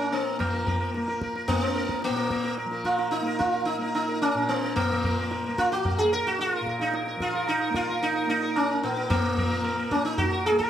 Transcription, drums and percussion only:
0.12 tabla na
0.40 tabla na, tabla ge
0.67 tabla ge
0.94 tabla te
1.08 tabla te
1.22 tabla ke
1.36 tabla te
1.48 tabla tin, tabla ge
1.76 tabla na
1.89 tabla ke
2.02 tabla te
2.16 tabla te
2.31 tabla ke
2.44 tabla te
2.58 tabla te
2.71 tabla te
2.84 tabla ke
2.99 tabla te
3.13 tabla te
3.27 tabla te
3.41 tabla ke
3.55 tabla te
3.68 tabla tin
3.95 tabla na
4.23 tabla na
4.50 tabla na
4.77 tabla na, tabla ge
5.04 tabla ge
5.31 tabla te
5.44 tabla te
5.58 tabla ke
5.72 tabla te
5.85 tabla tin, tabla ge
6.12 tabla na
6.39 tabla te
6.53 tabla te
6.67 tabla ke
6.80 tabla te
6.94 tabla te
7.07 tabla te
7.20 tabla ke
7.34 tabla te
7.48 tabla na
7.74 tabla ke
8.02 tabla tin
8.29 tabla na
8.56 tabla na
8.84 tabla na
9.10 tabla na, tabla ge
9.38 tabla ge
9.65 tabla na
9.91 tabla ke
10.18 tabla tin, tabla ge
10.46 tabla na
10.60 tabla ke

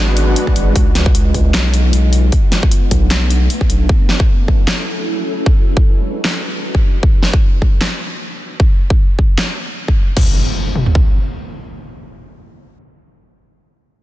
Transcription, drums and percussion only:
0.17 closed hi-hat
0.36 closed hi-hat
0.47 kick
0.56 closed hi-hat
0.76 kick, closed hi-hat
0.95 snare, closed hi-hat
1.06 kick
1.15 closed hi-hat
1.34 kick, closed hi-hat
1.54 snare, clap, closed hi-hat
1.74 closed hi-hat
1.93 closed hi-hat
2.13 closed hi-hat
2.32 kick, closed hi-hat
2.52 snare, closed hi-hat
2.63 kick
2.71 closed hi-hat
2.91 kick, closed hi-hat
3.11 snare, clap, closed hi-hat
3.30 closed hi-hat
3.50 closed hi-hat
3.61 kick
3.70 closed hi-hat
3.89 kick
4.09 snare
4.20 kick
4.48 kick
4.68 snare, clap
5.46 kick
5.77 kick
6.25 snare, clap
6.75 kick
7.03 kick
7.23 snare
7.33 kick
7.62 kick
7.81 snare, clap
8.60 kick
8.90 kick
9.19 kick
9.38 snare, clap
9.88 kick
10.17 kick, crash
10.76 mid tom
10.86 floor tom
10.95 kick

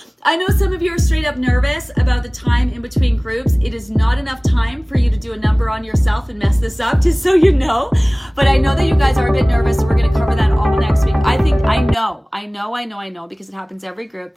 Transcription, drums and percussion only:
0.48 kick
0.98 kick
1.48 kick
1.97 kick
2.47 kick
2.96 kick
3.46 kick
3.95 kick
4.45 kick
4.95 kick
5.44 kick
5.94 kick
6.43 kick
6.93 kick
7.43 kick
7.92 kick
8.42 kick
8.91 kick
9.41 kick
9.90 kick
10.40 kick
10.90 kick
11.39 kick
11.89 kick

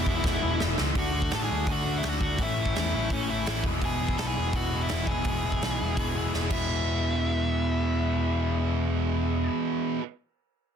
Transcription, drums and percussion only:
0.06 kick
0.24 kick, snare
0.60 snare
0.78 snare
0.95 kick, open hi-hat
1.22 kick
1.31 snare, open hi-hat
1.67 kick, open hi-hat
2.03 snare, open hi-hat
2.21 kick
2.38 kick, open hi-hat
2.66 kick
2.75 snare, open hi-hat
3.10 kick, open hi-hat
3.46 snare, open hi-hat
3.64 kick
3.82 kick, open hi-hat
4.09 kick
4.18 snare, open hi-hat
4.53 kick, open hi-hat
4.88 snare, open hi-hat
5.07 kick
5.24 kick, open hi-hat
5.52 kick
5.62 snare, open hi-hat
5.97 kick, open hi-hat
6.34 snare
6.50 kick, crash

